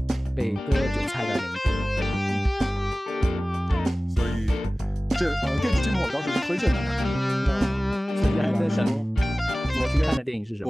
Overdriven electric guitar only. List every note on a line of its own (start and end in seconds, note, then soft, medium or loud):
0.76 1.04 D4 medium
1.08 1.36 F4 medium
1.39 1.53 A#4 medium
1.56 1.98 C5 medium
2.02 3.84 G4 loud
5.16 5.44 F5 medium
5.47 5.63 D5 medium
5.63 5.78 C#5 medium
5.78 5.92 C5 medium
5.95 6.07 A#4 medium
6.10 6.23 G4 medium
6.28 6.42 F4 medium
6.42 6.55 D4 medium
6.59 6.70 C4 medium
6.74 7.01 A#3 medium
7.05 8.86 G3 medium
9.23 9.36 G5 medium
9.39 9.51 F5 medium
9.55 9.68 D5 medium
9.70 9.82 C5 loud
9.85 9.99 D5 medium
10.04 10.17 C#5 medium